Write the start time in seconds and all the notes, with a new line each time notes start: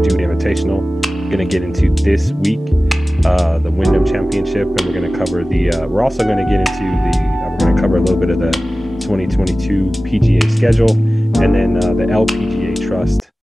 Already playing: D2 F3 C4 D4 E4 A4
0.10 closed hi-hat
0.57 closed hi-hat
1.03 finger snap, closed hi-hat
1.51 closed hi-hat
1.78 D2, kick
1.97 closed hi-hat
2.25 D3
2.45 closed hi-hat
2.72 D2, kick
2.91 finger snap, closed hi-hat
3.07 closed hi-hat
3.19 D2, kick
3.23 closed hi-hat
3.39 closed hi-hat
3.83 E1 B3 D4 E4 F#4, kick, closed hi-hat
3.88 G4
4.32 closed hi-hat
4.78 finger snap, closed hi-hat
5.26 closed hi-hat
5.53 E1, kick
5.72 closed hi-hat
6.19 F#5, closed hi-hat
6.46 E1, kick
6.66 A5, finger snap, closed hi-hat
6.93 E1, kick
7.13 E1, kick, closed hi-hat
7.58 A1 G3 B3 C4 E4, kick, closed hi-hat
7.63 A4
8.07 closed hi-hat
8.53 finger snap, closed hi-hat
9.01 closed hi-hat
9.28 A1, kick
9.47 closed hi-hat
9.94 closed hi-hat
10.21 A2, kick
10.41 finger snap, closed hi-hat
10.57 closed hi-hat
10.68 A2, kick
10.73 closed hi-hat
10.88 closed hi-hat
11.33 G1 G3 A#3 D4 F4, kick, closed hi-hat
11.38 G#4
11.44 A4
11.82 closed hi-hat
12.28 finger snap, closed hi-hat
12.76 closed hi-hat
13.03 G1, kick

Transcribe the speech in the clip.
Jude Invitational. Going to get into this week, uh, the Wyndham Championship, and we're going to cover the. Uh, we're also going to get into the. Uh, we're going to cover a little bit of the 2022 PGA schedule, and then uh, the LPGA Trust